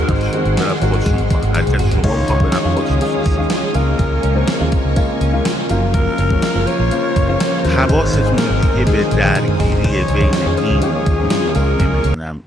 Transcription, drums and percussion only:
0.09 kick loud
0.09 closed hi-hat medium
0.21 closed hi-hat soft
0.33 closed hi-hat medium
0.33 tambourine soft
0.45 closed hi-hat soft
0.57 snare loud
0.57 closed hi-hat loud
0.57 tambourine medium
0.69 closed hi-hat medium
0.82 closed hi-hat medium
0.82 tambourine soft
0.94 closed hi-hat medium
1.06 kick medium
1.06 closed hi-hat medium
1.06 tambourine medium
1.18 closed hi-hat soft
1.30 kick medium
1.30 closed hi-hat medium
1.30 tambourine soft
1.43 closed hi-hat medium
1.54 closed hi-hat loud
1.54 high tom medium
1.54 tambourine medium
1.67 closed hi-hat medium
1.79 closed hi-hat medium
1.79 mid tom medium
1.79 tambourine medium
1.91 closed hi-hat medium
1.91 floor tom medium
2.04 kick medium
2.04 closed hi-hat medium
2.04 crash medium
2.28 closed hi-hat medium
2.28 tambourine soft
2.40 kick medium
2.52 snare loud
2.52 closed hi-hat loud
2.52 tambourine medium
2.77 closed hi-hat medium
2.77 tambourine soft
3.01 closed hi-hat loud
3.01 tambourine medium
3.26 kick medium
3.26 closed hi-hat medium
3.26 tambourine soft
3.50 snare loud
3.50 closed hi-hat loud
3.50 tambourine medium
3.74 closed hi-hat medium
3.74 tambourine medium
3.99 kick medium
3.99 closed hi-hat medium
3.99 tambourine soft
4.23 closed hi-hat medium
4.47 snare loud
4.47 closed hi-hat medium
4.47 tambourine medium
4.72 kick medium
4.72 closed hi-hat medium
4.72 tambourine soft
4.96 kick medium
4.96 closed hi-hat medium
4.96 tambourine medium
5.21 closed hi-hat medium
5.21 tambourine soft
5.45 snare loud
5.45 closed hi-hat loud
5.45 tambourine medium
5.69 closed hi-hat medium
5.69 tambourine medium
5.94 kick medium
5.94 closed hi-hat medium
6.18 closed hi-hat medium
6.18 tambourine soft
6.30 kick medium
6.42 snare loud
6.42 closed hi-hat loud
6.42 tambourine medium
6.67 closed hi-hat medium
6.67 tambourine soft
6.91 closed hi-hat loud
6.91 tambourine medium
7.16 kick medium
7.16 closed hi-hat medium
7.16 tambourine soft
7.40 snare loud
7.40 closed hi-hat loud
7.40 tambourine medium
7.65 closed hi-hat medium
7.65 tambourine medium
7.89 kick loud
7.89 closed hi-hat medium
7.89 tambourine soft
8.14 closed hi-hat medium
8.14 tambourine soft
8.38 snare loud
8.38 closed hi-hat loud
8.38 tambourine medium
8.63 kick loud
8.63 closed hi-hat medium
8.63 tambourine soft
8.87 kick medium
8.87 snare medium
8.87 closed hi-hat medium
8.87 tambourine medium
8.99 snare medium
9.11 closed hi-hat medium
9.11 high tom medium
9.11 tambourine soft
9.23 high tom medium
9.35 closed hi-hat loud
9.35 mid tom medium
9.35 tambourine medium
9.48 mid tom medium
9.60 floor tom loud
9.60 open hi-hat medium
9.60 tambourine medium
9.72 floor tom medium
9.84 kick loud
9.84 crash medium
10.08 closed hi-hat medium
10.08 tambourine soft
10.21 kick medium
10.33 snare loud
10.33 closed hi-hat medium
10.33 tambourine medium
10.57 closed hi-hat medium
10.57 tambourine soft
10.82 closed hi-hat medium
10.82 tambourine medium
11.06 kick medium
11.06 closed hi-hat medium
11.06 tambourine soft
11.30 snare loud
11.30 closed hi-hat loud
11.30 tambourine medium
11.55 closed hi-hat medium
11.55 tambourine medium
11.80 kick loud
11.80 closed hi-hat medium
11.80 tambourine soft
12.04 closed hi-hat medium
12.04 tambourine soft

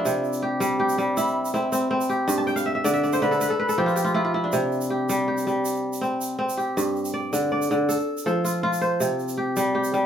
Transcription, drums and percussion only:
0.06 shaker medium
0.24 shaker soft
0.33 shaker soft
0.61 shaker medium
0.89 shaker soft
0.99 shaker soft
1.17 shaker medium
1.27 shaker soft
1.45 shaker soft
1.54 shaker soft
1.73 shaker medium
2.01 shaker soft
2.10 shaker soft
2.29 shaker medium
2.47 shaker soft
2.57 shaker soft
2.85 shaker medium
2.94 shaker soft
3.04 shaker soft
3.13 shaker soft
3.22 shaker soft
3.32 shaker soft
3.41 shaker medium
3.69 shaker soft
3.88 shaker soft
3.97 shaker medium
4.52 shaker medium
4.72 shaker soft
4.81 shaker soft
5.09 shaker medium
5.38 shaker soft
5.47 shaker soft
5.65 shaker medium
5.75 shaker soft
5.93 shaker soft
6.21 shaker medium
6.49 shaker soft
6.78 shaker medium
6.96 shaker soft
7.05 shaker soft
7.33 shaker medium
7.62 shaker soft
7.71 shaker soft
7.90 shaker medium
7.99 shaker soft
8.17 shaker soft
8.27 shaker soft
8.45 shaker medium
8.73 shaker soft
8.82 shaker soft
9.01 shaker medium
9.19 shaker soft
9.28 shaker soft
9.57 shaker medium
9.84 shaker soft

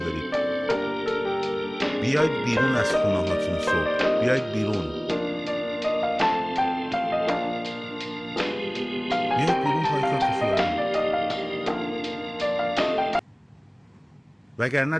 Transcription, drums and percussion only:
0.34 closed hi-hat medium
0.70 kick loud
0.70 closed hi-hat medium
1.08 closed hi-hat medium
1.43 closed hi-hat medium
1.80 snare medium
1.80 closed hi-hat medium
2.16 closed hi-hat medium
2.53 kick medium
2.53 closed hi-hat medium
2.90 kick loud
2.90 closed hi-hat medium
3.27 closed hi-hat medium
3.63 closed hi-hat medium
3.99 snare loud
3.99 closed hi-hat medium
4.37 closed hi-hat medium
4.73 closed hi-hat medium
5.10 kick loud
5.10 closed hi-hat medium
5.47 closed hi-hat soft
5.82 closed hi-hat medium
6.19 snare loud
6.19 closed hi-hat medium
6.56 closed hi-hat medium
6.92 kick medium
6.92 closed hi-hat medium
7.29 kick loud
7.29 closed hi-hat medium
7.65 closed hi-hat soft
7.65 tambourine soft
8.00 closed hi-hat medium
8.00 tambourine soft
8.37 snare loud
8.37 closed hi-hat medium
8.37 tambourine medium
8.75 closed hi-hat medium
9.11 closed hi-hat medium
9.11 tambourine medium
9.47 kick loud
9.47 closed hi-hat medium
9.84 closed hi-hat medium
9.84 tambourine soft
10.20 closed hi-hat medium
10.20 tambourine soft
10.57 snare loud
10.57 closed hi-hat medium
10.57 tambourine medium
10.94 closed hi-hat medium
11.30 kick medium
11.30 closed hi-hat medium
11.30 tambourine medium
11.66 kick loud
11.66 closed hi-hat medium
12.04 closed hi-hat medium
12.04 tambourine soft
12.40 closed hi-hat medium
12.40 tambourine soft
12.77 snare loud
12.77 closed hi-hat medium
12.77 tambourine medium
13.13 closed hi-hat medium

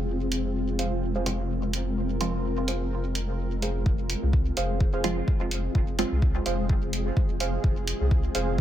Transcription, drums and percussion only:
0.32 closed hi-hat medium
0.79 closed hi-hat medium
1.26 closed hi-hat medium
1.73 closed hi-hat medium
2.21 closed hi-hat medium
2.68 closed hi-hat medium
3.15 closed hi-hat medium
3.62 closed hi-hat medium
3.86 kick loud
4.10 closed hi-hat medium
4.33 kick loud
4.57 closed hi-hat medium
4.80 kick loud
5.04 closed hi-hat medium
5.28 kick loud
5.51 closed hi-hat medium
5.75 kick loud
5.99 closed hi-hat medium
6.22 kick loud
6.46 closed hi-hat medium
6.69 kick loud
6.93 closed hi-hat medium
7.17 kick loud
7.40 closed hi-hat medium
7.64 kick loud
7.87 closed hi-hat medium
8.11 kick loud
8.35 closed hi-hat medium

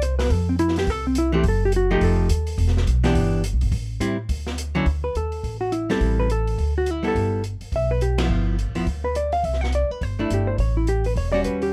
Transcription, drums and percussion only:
0.02 closed hi-hat medium
0.19 snare medium
0.19 open hi-hat soft
0.30 kick soft
0.30 open hi-hat soft
0.59 closed hi-hat soft
0.68 snare soft
0.76 snare soft
0.76 open hi-hat soft
0.87 kick soft
0.87 open hi-hat soft
1.15 closed hi-hat medium
1.44 kick soft
1.44 open hi-hat soft
1.72 closed hi-hat soft
2.01 kick soft
2.01 open hi-hat soft
2.29 closed hi-hat medium
2.47 open hi-hat soft
2.58 kick soft
2.58 open hi-hat soft
2.68 snare soft
2.77 snare soft
2.87 closed hi-hat soft
3.04 snare soft
3.04 open hi-hat soft
3.15 kick soft
3.15 open hi-hat soft
3.44 closed hi-hat medium
3.61 open hi-hat soft
3.72 kick soft
3.72 open hi-hat soft
4.01 closed hi-hat soft
4.29 kick soft
4.29 open hi-hat soft
4.47 snare soft
4.58 closed hi-hat medium
4.86 kick soft
4.86 open hi-hat soft
5.15 closed hi-hat soft
5.32 open hi-hat soft
5.43 kick soft
5.43 open hi-hat soft
5.72 closed hi-hat soft
5.90 snare soft
5.90 open hi-hat soft
6.01 kick soft
6.01 open hi-hat soft
6.30 closed hi-hat soft
6.47 open hi-hat soft
6.58 kick soft
6.58 open hi-hat soft
6.86 closed hi-hat soft
7.04 open hi-hat soft
7.15 kick soft
7.15 open hi-hat soft
7.44 closed hi-hat soft
7.61 open hi-hat soft
7.72 kick soft
7.72 open hi-hat soft
8.01 closed hi-hat soft
8.18 snare medium
8.18 ride medium
8.59 closed hi-hat soft
8.75 open hi-hat soft
8.87 kick soft
8.87 open hi-hat soft
9.15 closed hi-hat soft
9.32 open hi-hat soft
9.44 kick soft
9.44 open hi-hat soft
9.53 snare soft
9.64 snare soft
9.72 closed hi-hat soft
10.01 kick soft
10.01 open hi-hat soft
10.30 closed hi-hat soft
10.58 kick soft
10.58 open hi-hat soft
10.87 closed hi-hat soft
11.04 open hi-hat soft
11.16 kick soft
11.16 open hi-hat soft
11.44 closed hi-hat soft
11.62 open hi-hat soft

